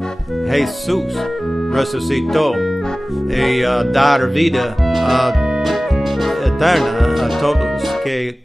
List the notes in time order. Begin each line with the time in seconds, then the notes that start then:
0.00 A#3 C#4 F#4
0.27 E2 B4
0.57 G#3 B3 E4
0.61 D#5
0.72 C#5
0.84 B1
1.13 G#3 B3 E4 A#4
1.39 E2 G#4
1.69 G#3 C#4 E4
1.95 E2 E4
2.26 G#3 C#4 E4
2.52 F#2 A#4
2.81 A#3 C#4 F#4 G#4
3.08 C#2 F#4
3.37 A#3 C#4 F#4 A#4
3.63 B1 B4
3.94 B3 D#4 F#4
4.20 F#2
4.52 B3 D#4 F#4
4.77 E2 B4 E5, kick
4.94 snare
5.07 B3 E4 G#4, snare
5.33 D2 B4 D#5, kick
5.64 B3 E4 G#4, snare
5.88 C#2 G#4 C#5, kick
6.05 snare
6.16 F#4 A#4
6.20 C#4 E4 G#4, snare
6.40 E4 G#4
6.45 C#2, kick
6.68 E4 G#4
6.74 C#4 E4 G#4, snare
6.94 F#4 A#4
7.00 D#2, kick
7.15 snare
7.21 A#4 B4 C#5 D#5
7.28 A#3 D#4 F#4, snare
7.48 A#4
7.52 C#2 D#5, kick
7.78 A#4 C#5
7.84 A#3 D#4 F#4, snare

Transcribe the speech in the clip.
Jesús resucitó y uh, dar vida eterna a todos que